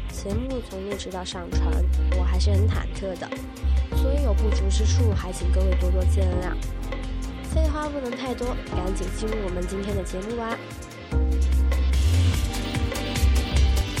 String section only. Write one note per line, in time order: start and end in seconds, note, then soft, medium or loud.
0.00 11.11 D#3 medium
0.00 1.52 G#3 medium
0.00 13.81 C4 medium
0.00 2.99 F4 medium
0.00 13.81 C5 medium
1.72 8.20 A#3 medium
2.06 8.26 G4 medium
6.63 13.06 F4 medium
6.81 11.12 G#3 medium
11.12 13.81 D#3 medium
11.54 13.81 A#3 medium
12.25 13.81 G4 medium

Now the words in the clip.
节目从录制到上传，我还是很忐忑的，所以有不足之处，还请各位多多见谅。废话不能太多，赶紧进入我们今天的节目吧。